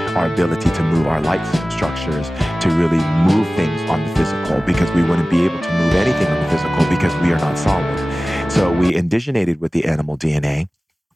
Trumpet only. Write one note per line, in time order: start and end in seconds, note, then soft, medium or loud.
0.00 0.32 A4 medium
0.36 0.64 A4 medium
0.64 0.96 A4 medium
0.94 1.25 G#4 medium
1.23 1.52 F#4 medium
1.53 2.15 E4 medium
2.40 3.29 E4 medium
3.27 4.14 G#4 medium
4.14 4.70 A4 medium
4.73 5.28 A4 medium
5.32 5.59 C#5 medium
5.61 6.45 D5 loud
6.47 7.31 B4 medium
7.30 7.37 G#4 medium
7.35 7.63 A4 medium
7.64 8.20 A4 medium
8.23 8.79 A4 medium
8.82 8.90 C#5 medium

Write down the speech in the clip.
our ability to move our light structures to really move things on the physical because we wouldn't be able to move anything on the physical because we are not solid. So we indiginated with the animal DNA